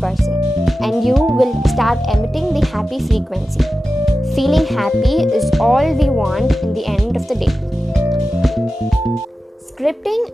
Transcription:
Already playing: A1
0.18 A#1 D5, kick, closed hi-hat
0.43 open hi-hat
0.56 F2 E5
0.67 kick, snare, closed hi-hat
0.80 A#2
0.92 F5, open hi-hat
1.04 A2
1.16 A5, kick, closed hi-hat
1.29 A#2
1.40 G5, open hi-hat
1.53 D2
1.65 D2 F5, kick, snare, closed hi-hat
1.89 E1, open hi-hat
2.13 F1 D#5, kick, closed hi-hat
2.37 open hi-hat
2.50 C2
2.62 kick, snare, closed hi-hat
2.74 F2
2.87 open hi-hat
2.99 D#2
3.11 F2, kick, closed hi-hat
3.35 G1, open hi-hat
3.47 G1
3.59 D#5, kick, snare, closed hi-hat
3.72 G1
3.84 G#1 D5, open hi-hat
3.97 A1
4.08 A#1 C5, kick, closed hi-hat
4.31 open hi-hat
4.46 F2
4.57 kick, snare, closed hi-hat
4.70 A#2
4.81 C5, open hi-hat
4.93 A2
5.05 kick, closed hi-hat
5.18 A#2
5.28 D5, open hi-hat
5.42 D2
5.52 D2, kick, snare, closed hi-hat
5.78 E1 C5, open hi-hat
6.02 F1, kick, closed hi-hat
6.25 open hi-hat
6.39 C2
6.50 muted fingered electric bass stroke, kick, snare, closed hi-hat
6.62 F2
6.76 open hi-hat
6.87 D#2
6.98 kick, closed hi-hat
7.10 F2
7.22 open hi-hat
7.35 G1
7.47 G1, kick, snare, closed hi-hat
7.72 A1, open hi-hat
7.89 E5
7.95 A#1 D5, kick, closed hi-hat
8.19 open hi-hat
8.32 F2 E5
8.44 kick, snare, closed hi-hat
8.57 A#2
8.68 F5, open hi-hat
8.81 A2
8.92 A5, muted fingered electric bass stroke, kick, closed hi-hat
9.05 A#2
9.17 open hi-hat

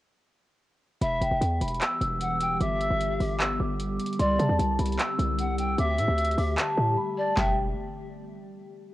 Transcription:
1.01 E1 E3 G3 B3 G4 E5 B5, closed hi-hat
1.21 E1 G5, closed hi-hat
1.31 E1
1.41 E2, closed hi-hat
1.61 E1 B5, closed hi-hat
1.68 closed hi-hat
1.74 closed hi-hat
1.80 E6, clap, closed hi-hat
2.01 E1 E6, closed hi-hat
2.21 F#5, closed hi-hat
2.41 G5, closed hi-hat
2.60 G1 D3 E5 D6, closed hi-hat
2.81 E6, closed hi-hat
2.90 G1
3.01 closed hi-hat
3.20 G1 D6, open hi-hat
3.39 E6, clap, closed hi-hat
3.60 G1 D6
3.80 closed hi-hat
3.99 closed hi-hat, open hi-hat
4.06 closed hi-hat
4.13 closed hi-hat
4.19 C2 C4 D5 C6, closed hi-hat
4.39 C3 A5, closed hi-hat
4.49 E2
4.59 C2, closed hi-hat
4.79 C2 B5, closed hi-hat
4.86 closed hi-hat
4.92 closed hi-hat
4.99 E6, clap, closed hi-hat
5.18 C2 E6, closed hi-hat
5.39 F#5, closed hi-hat
5.58 G5, closed hi-hat
5.78 D2 A3 G4 E5 D6, closed hi-hat
5.98 A2 E6, closed hi-hat
6.08 D2
6.18 closed hi-hat
6.25 closed hi-hat
6.31 closed hi-hat
6.38 D2 D6, open hi-hat
6.58 A5, clap, closed hi-hat
6.78 A2
6.97 B5
7.17 D5 A5
7.37 E1 E5 G5, kick, snare, clap

